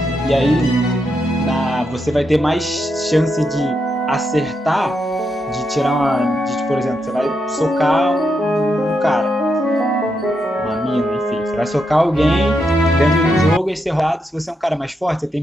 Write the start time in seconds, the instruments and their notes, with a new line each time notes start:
Already playing: double bass section B1, cello section E3, viola section B3 E4, violin section G#4 E5
0.19 cello section G#3, violin section G#5
0.41 cello section A3, viola section F#4, violin section B4 D#5 A5
0.62 cello section B3, violin section B5
0.83 cello section F#3, violin section F#5
1.05 double bass section E2, cello section G#3, viola section E4, violin section E5 G#5
2.35 bassoon E3, clarinet E4, cor anglais B4, flute E5
2.78 bassoon G#3
3.38 bassoon A3
3.59 clarinet G#3, bassoon B3
4.79 bassoon F#3, clarinet F#4, cor anglais C#5, flute F#5
5.19 bassoon A3
5.79 bassoon B3
5.99 clarinet A3, bassoon C#4
7.17 bassoon A3, clarinet F#4, cor anglais D#5, flute A5
7.38 cor anglais D#5, flute A5
7.57 bassoon C#4, cor anglais D#5, flute A5
7.78 clarinet F#4, cor anglais D#5, flute A5
7.98 cor anglais D#5, flute A5
8.19 bassoon D#4, cor anglais D#5, flute A5
8.38 bassoon G#3, clarinet G#3, cor anglais D#5, flute G#5
8.60 cor anglais D#5, flute G#5
8.78 bassoon C4, cor anglais D#5, flute G#5
9.00 clarinet G#3, cor anglais D#5, flute G#5
9.21 cor anglais D#5, flute G#5
9.40 bassoon D#4, cor anglais D#5, flute G#5
9.60 clarinet A3, bassoon C#4, cor anglais C#5, flute E5
9.81 bassoon B3
10.02 bassoon A3
10.22 bassoon G#3, clarinet F#4, cor anglais A4, flute D#5
10.43 bassoon F#3
10.54 flute C#5
10.64 bassoon A3
10.86 bassoon G#3, clarinet G#3, cor anglais G#4, flute C5
12.15 double bass section C#2, bassoon C#3, cello section C#4, violin section C#4 C#5, cor anglais C#4, viola section C#4, clarinet C#4, flute C#5
12.59 double bass section E2, bassoon E3, viola section E4, violin section E4 E5, cello section E4, clarinet E4, cor anglais E4, flute E5
12.83 french horn section C#4
13.04 french horn section B3
13.26 double bass section F#2, bassoon F#3, french horn section A3, cor anglais F#4, viola section F#4, violin section F#4 F#5, cello section F#4, clarinet F#4, flute F#5
13.48 double bass section G#2, french horn section G#3, bassoon G#3, cor anglais G#4, violin section G#4 G#5, cello section G#4, viola section G#4, clarinet G#4, flute G#5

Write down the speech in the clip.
e aí assim, na você vai ter mais chance de acertar, de tirar uma, de, por exemplo, você vai socar um, um cara, uma mina, enfim, você vai socar alguém dentro do jogo e ser rodado, se você é um cara mais forte, você tem